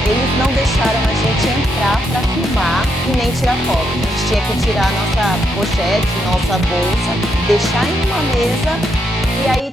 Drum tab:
CC |x---x---x-------|----------------|----------------|----------------|
HH |----------------|o---o---o---o---|o---o---o---o---|o---o---o---o---|
SD |--------o-----o-|--------o-------|--------o-------|--------o-------|
T1 |------------o---|----------------|----------------|----------------|
BD |o---oooo--o-----|o--o--o--o--o--o|o-o--o--o--o--o-|o--o--o--o--o--o|

CC |----------------|----------------|
HH |o---o---o-------|o---o---o---o---|
SD |--------o---o-o-|--------o-------|
T1 |----------------|----------------|
BD |o-o--o---o------|o--o--o--o--o--o|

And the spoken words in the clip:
eles não deixaram a gente entrar para filmar e nem tirar foto. A gente tinha que tirar a nossa pochete, nossa bolsa, deixar em uma mesa e aí